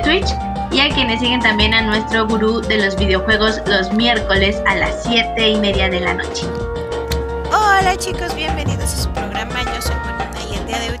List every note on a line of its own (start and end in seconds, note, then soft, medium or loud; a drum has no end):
0.00 0.20 A#2 medium
0.00 0.38 G4 soft
0.00 0.38 A#4 soft
0.00 0.38 D5 soft
0.00 0.20 F5 medium
0.00 0.39 F5 soft
0.00 pandeiro medium
0.00 maracas medium
0.05 0.34 G3 medium
0.05 0.34 D4 medium
0.05 0.34 F4 medium
0.22 0.88 A#2 medium
0.22 0.54 G5 medium
0.22 pandeiro medium
0.22 maracas medium
0.22 surdo medium
0.40 0.86 G3 medium
0.40 0.87 D4 medium
0.40 0.87 F4 medium
0.40 0.55 A#4 soft
0.40 0.56 D5 soft
0.40 0.56 F5 soft
0.40 pandeiro soft
0.40 maracas soft
0.56 0.72 G4 medium
0.56 0.72 A#4 medium
0.56 0.72 D5 medium
0.56 0.71 F5 medium
0.56 0.65 G5 medium
0.56 pandeiro medium
0.72 0.90 A#4 soft
0.72 0.90 D5 soft
0.72 0.89 F5 soft
0.72 pandeiro medium
0.72 maracas medium
0.90 1.57 A2 medium
0.90 1.38 F#3 soft
0.90 1.38 C4 soft
0.90 1.23 D4 medium
0.90 1.38 D4 medium
0.90 1.24 C5 medium
0.90 1.25 D5 medium
0.90 1.25 F#5 medium
0.90 1.23 A5 loud
0.90 pandeiro medium
0.90 maracas medium
0.90 surdo medium
1.09 pandeiro soft
1.09 maracas soft
1.24 1.40 D4 soft
1.24 1.40 C5 soft
1.24 1.41 D5 medium
1.24 1.41 F#5 medium
1.24 1.62 A#5 medium
1.24 pandeiro medium
1.24 maracas medium
1.41 1.89 F#3 medium
1.41 1.89 C4 medium
1.41 1.51 D4 medium
1.41 1.89 D4 medium
1.41 1.51 C5 medium
1.41 1.51 D5 medium
1.41 1.52 F#5 medium
1.41 pandeiro medium
1.41 maracas medium
1.60 2.25 A2 medium
1.60 2.37 A5 loud
1.60 pandeiro medium
1.60 maracas medium
1.60 surdo medium
1.77 1.92 C5 soft
1.77 1.93 D5 soft
1.77 1.93 F#5 soft
1.77 pandeiro soft
1.77 maracas soft
1.93 2.04 F#3 medium
1.93 2.04 C4 medium
1.93 2.09 D4 medium
1.93 2.05 D4 medium
1.93 2.10 C5 medium
1.93 2.10 D5 medium
1.93 2.08 F#5 medium
1.93 pandeiro medium
1.93 maracas medium
2.09 2.40 A#3 medium
2.09 2.40 F4 medium
2.09 2.40 A4 medium
2.09 2.27 C5 soft
2.09 2.27 D5 soft
2.09 2.27 F#5 soft
2.09 pandeiro medium
2.09 maracas medium
2.28 2.94 G3 medium
2.28 2.60 F4 medium
2.28 2.61 A#4 medium
2.28 2.62 D5 medium
2.28 2.62 G5 medium
2.28 pandeiro medium
2.28 maracas medium
2.28 surdo soft
2.46 2.92 A#3 medium
2.46 2.93 F4 medium
2.46 2.93 A4 medium
2.46 pandeiro soft
2.46 maracas soft
2.61 3.13 F4 soft
2.61 3.13 A#4 soft
2.61 2.81 C5 medium
2.61 3.13 D5 medium
2.61 3.14 G5 soft
2.61 pandeiro medium
2.61 maracas medium
2.61 surdo medium
2.79 3.33 D5 medium
2.79 pandeiro medium
2.79 maracas medium
2.97 3.63 D3 medium
2.97 3.44 A#3 soft
2.97 3.44 F4 medium
2.97 3.44 A4 medium
2.97 pandeiro medium
2.97 maracas medium
2.97 surdo medium
3.15 3.30 A#4 soft
3.15 3.31 D5 soft
3.15 3.31 G5 soft
3.15 pandeiro soft
3.15 maracas soft
3.30 3.47 F4 medium
3.30 3.48 A#4 medium
3.30 3.47 D5 medium
3.30 3.66 D#5 medium
3.30 3.46 G5 medium
3.30 pandeiro medium
3.30 maracas medium
3.47 3.98 A#3 medium
3.47 3.99 A4 medium
3.47 3.65 A#4 soft
3.47 3.65 D5 soft
3.47 3.64 G5 soft
3.47 pandeiro medium
3.47 maracas medium
3.65 4.32 G3 medium
3.65 4.00 G4 medium
3.65 4.01 D5 medium
3.65 4.00 D#5 medium
3.65 3.99 F5 medium
3.65 pandeiro medium
3.65 maracas medium
3.65 surdo medium
3.84 pandeiro soft
3.84 maracas soft
4.00 4.33 A#3 medium
4.00 4.33 D4 soft
4.00 4.15 D4 soft
4.00 4.16 G4 soft
4.00 4.33 A4 medium
4.00 4.66 D5 medium
4.00 4.16 D5 medium
4.00 4.16 D#5 medium
4.00 pandeiro medium
4.16 4.26 D4 medium
4.16 4.27 G4 medium
4.16 4.27 D5 medium
4.16 4.27 D#5 medium
4.16 pandeiro medium
4.16 maracas medium
4.35 5.01 G3 medium
4.35 pandeiro medium
4.35 maracas medium
4.35 surdo medium
4.53 4.99 A#3 medium
4.53 4.99 D4 medium
4.53 4.68 G4 soft
4.53 4.99 A4 medium
4.53 4.69 D5 soft
4.53 4.69 D#5 soft
4.53 pandeiro soft
4.53 maracas soft
4.68 4.85 D4 medium
4.68 4.86 G4 medium
4.68 4.84 D5 medium
4.68 5.02 D#5 medium
4.68 4.84 D#5 medium
4.68 pandeiro medium
4.68 maracas medium
4.85 5.03 G4 soft
4.85 5.02 D5 soft
4.85 5.02 D#5 soft
4.85 pandeiro medium
4.85 maracas medium
5.04 5.70 F3 medium
5.04 5.51 C4 medium
5.04 5.36 D#4 medium
5.04 5.51 D#4 medium
5.04 5.37 A4 medium
5.04 5.51 A4 medium
5.04 5.38 C5 medium
5.04 5.37 F5 medium
5.04 5.39 F5 medium
5.04 pandeiro medium
5.04 maracas medium
5.04 surdo medium
5.22 pandeiro soft
5.22 maracas soft
5.38 5.89 D#4 soft
5.38 5.89 A4 soft
5.38 5.89 C5 soft
5.38 5.75 D5 medium
5.38 5.89 F5 soft
5.38 pandeiro medium
5.38 maracas medium
5.54 5.84 C4 medium
5.54 5.85 D#4 medium
5.54 5.85 A4 medium
5.54 pandeiro medium
5.54 maracas medium
5.74 6.39 C3 medium
5.74 6.10 C5 medium
5.74 pandeiro medium
5.74 maracas medium
5.74 surdo medium
5.91 6.37 C4 medium
5.91 6.37 D#4 medium
5.91 6.38 A4 medium
5.91 6.06 A4 soft
5.91 6.07 C5 soft
5.91 6.06 F5 medium
5.91 pandeiro soft
5.91 maracas soft
6.07 6.23 D#4 medium
6.07 6.23 A4 medium
6.07 8.84 A#4 medium
6.07 6.23 C5 medium
6.07 6.22 F5 medium
6.07 pandeiro medium
6.07 maracas medium
6.23 6.41 A4 soft
6.23 6.40 C5 soft
6.23 6.40 F5 soft
6.23 pandeiro medium
6.23 maracas medium
6.42 7.08 A#2 medium
6.42 6.63 F3 soft
6.42 6.63 A3 medium
6.42 6.63 D4 medium
6.42 6.75 D5 medium
6.42 6.75 F5 medium
6.42 6.76 A#5 medium
6.42 pandeiro medium
6.42 maracas medium
6.42 surdo medium
6.60 pandeiro soft
6.60 maracas soft
6.75 7.23 F3 soft
6.75 7.23 D4 medium
6.75 6.91 A4 soft
6.75 6.91 D5 soft
6.75 6.91 F5 medium
6.75 6.92 A#5 medium
6.75 pandeiro medium
6.92 7.02 A4 medium
6.92 7.02 D5 medium
6.92 7.02 F5 medium
6.92 7.03 A#5 medium
6.92 pandeiro medium
6.92 maracas medium
7.11 7.77 F2 medium
7.11 pandeiro medium
7.11 maracas medium
7.11 surdo medium
7.29 7.76 F3 medium
7.29 7.76 D4 medium
7.29 7.43 D5 soft
7.29 7.45 F5 soft
7.29 7.44 A#5 soft
7.29 pandeiro soft
7.29 maracas soft
7.44 7.61 A4 medium
7.44 7.61 D5 medium
7.44 7.61 F5 medium
7.44 7.60 A#5 medium
7.44 pandeiro medium
7.61 7.79 D5 soft
7.61 7.78 F5 soft
7.61 7.78 A#5 soft
7.61 pandeiro medium
7.61 maracas medium
7.80 8.46 A#2 medium
7.80 8.27 F3 soft
7.80 8.27 D4 medium
7.80 8.13 D5 medium
7.80 8.13 F5 medium
7.80 8.14 A#5 medium
7.80 pandeiro medium
7.80 maracas medium
7.80 surdo medium
7.98 pandeiro soft
7.98 maracas soft
8.14 8.65 D5 soft
8.14 8.65 F5 soft
8.14 8.65 A#5 soft
8.14 pandeiro medium
8.29 8.60 F3 medium
8.29 8.60 A3 medium
8.29 8.61 D4 medium
8.29 pandeiro medium
8.29 tamborim medium
8.29 maracas medium
8.48 9.15 F2 medium
8.48 pandeiro medium
8.48 tamborim medium
8.48 maracas medium
8.48 surdo medium
8.66 9.13 F3 medium
8.66 9.13 A3 medium
8.66 9.13 D4 medium
8.66 8.81 D5 soft
8.66 8.81 F5 soft
8.66 8.82 A#5 soft
8.66 surdo medium
8.66 pandeiro soft
8.66 maracas soft
8.81 8.98 A4 medium
8.81 8.98 D5 medium
8.81 8.98 F5 medium
8.81 8.97 A#5 medium
8.81 pandeiro medium
8.81 maracas medium
8.81 surdo medium
8.98 9.16 D5 soft
8.98 9.16 F5 soft
8.98 9.15 A#5 soft
8.98 pandeiro medium
8.98 maracas medium
8.98 surdo medium
9.17 9.83 G2 medium
9.17 9.47 F3 soft
9.17 9.47 A#3 medium
9.17 9.47 D4 medium
9.17 9.33 G4 soft
9.17 9.34 A#4 soft
9.17 9.34 D5 soft
9.17 9.33 F5 medium
9.17 pandeiro medium
9.17 tamborim medium
9.17 maracas medium
9.17 surdo medium
9.35 9.50 A#4 medium
9.35 9.50 D5 medium
9.35 9.51 F5 medium
9.35 pandeiro soft
9.35 tamborim medium
9.35 maracas soft
9.50 9.98 F3 medium
9.50 9.98 A#3 medium
9.50 9.99 D4 medium
9.50 9.88 A4 medium
9.50 muted cavaquinho stroke soft
9.50 pandeiro medium
9.50 maracas medium
9.67 9.85 A#4 medium
9.67 9.85 D5 medium
9.67 9.84 F5 medium
9.67 pandeiro medium
9.67 tamborim medium
9.67 maracas medium
9.86 10.52 D3 medium
9.86 10.02 G4 medium
9.86 10.02 A#4 medium
9.86 10.21 A#4 medium
9.86 10.03 D5 medium
9.86 10.03 F5 medium
9.86 pandeiro medium
9.86 maracas medium
9.86 surdo medium
10.04 10.50 F3 medium
10.04 10.51 A#3 medium
10.04 10.51 D4 medium
10.04 10.37 A#4 medium
10.04 10.36 D5 medium
10.04 10.36 F5 medium
10.04 pandeiro soft
10.04 maracas soft
10.20 pandeiro medium
10.20 tamborim medium
10.36 10.54 A#4 medium
10.36 10.54 D5 medium
10.36 10.54 F5 medium
10.36 pandeiro medium
10.36 maracas medium
10.55 10.93 C3 medium
10.55 10.88 A#3 soft
10.55 10.88 D#4 soft
10.55 10.72 D#4 soft
10.55 10.88 G4 medium
10.55 10.72 A#4 soft
10.55 10.72 C5 soft
10.55 10.73 D#5 medium
10.55 pandeiro medium
10.55 maracas medium
10.55 surdo medium
10.73 10.89 A#4 medium
10.73 10.89 C5 medium
10.73 10.89 D#5 medium
10.73 pandeiro soft
10.73 tamborim medium
10.73 maracas soft
10.88 pandeiro medium
10.88 surdo medium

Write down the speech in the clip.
Twitch y a quienes siguen también a nuestro gurú de los videojuegos los miércoles a las 7 y media de la noche. Hola chicos, bienvenidos a su programa. Yo soy Monina y el día de hoy